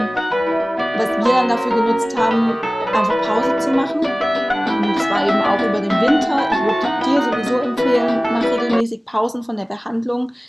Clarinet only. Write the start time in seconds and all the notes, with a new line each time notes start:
Already playing: B3
0.16 D#4
0.31 G3
0.77 B3
1.22 F#3
1.70 F#3
2.15 F#3
2.32 D#3
2.63 F#3
2.87 G3
2.96 A3
3.08 G3
4.07 B3
4.23 B3
4.54 D4
4.69 E4
4.87 E4
5.03 B3
5.16 D4
5.31 C4
5.45 B3
5.90 C4
6.06 C4
6.39 E4
6.55 F#4
6.70 F#4
6.84 D#4
7.01 E4
7.18 D#4
7.33 B3
7.81 G3
7.96 E3
8.27 E3
8.42 G3
8.58 B3
8.72 A#3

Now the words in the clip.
Was wir dann dafür genutzt haben, einfach Pause zu machen. Ähm, das war eben auch über den Winter. Ich würde dir sowieso empfehlen, mach regelmäßig Pausen von der Behandlung.